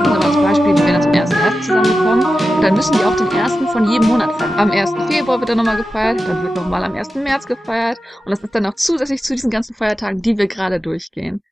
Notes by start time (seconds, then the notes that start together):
Already playing: F#2
0.05 D#4, kick, ride
0.21 G2 D4, kick, ride
0.75 B2 F3 B3, hi-hat pedal, high tom
0.80 D4
0.95 high tom
1.13 high tom
1.31 C3 G#4, kick, crash
1.69 F#4
1.84 F2, kick, snare, hi-hat pedal, ride
2.21 D#4, ride
2.39 D#2 F#3 A#3 D#4, kick, snare, ride
2.76 D#4, kick
2.93 C#2 F#4, kick, snare, hi-hat pedal, ride
3.30 D#3 A#3 C4 F4, ride
3.48 C2, kick, ride
3.87 D#4
4.02 A#1, kick, snare, hi-hat pedal, ride
4.39 D#3 A#3 C4 F4, ride
4.56 D#2, kick
4.95 D#3 A#3 C4
5.11 C#2, kick, snare, hi-hat pedal, ride
5.47 ride
5.65 C2 G#4, kick, ride
6.03 F#4
6.18 D#2, kick, snare, hi-hat pedal, ride
6.56 ride
6.60 D#4
6.73 F#2, kick
7.10 F#2, ride
7.28 D#2 G#4, kick, snare, hi-hat pedal
7.47 snare
7.64 A#4, snare, ride
7.81 F2, kick, ride
8.37 C3, kick, snare, hi-hat pedal, ride
8.74 ride
8.91 A#2, kick, ride
9.29 ride
9.46 F#2, hi-hat pedal, high tom
9.65 high tom
9.82 high tom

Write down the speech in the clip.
sind. Sagen wir als Beispiel, die wären jetzt am 1.1. zusammengekommen und dann müssen die auch den ersten von jedem Monat feiern. Am 1. Februar wird dann nochmal gefeiert, dann wird nochmal am 1. März gefeiert und das ist dann auch zusätzlich zu diesen ganzen Feiertagen, die wir gerade durchgehen.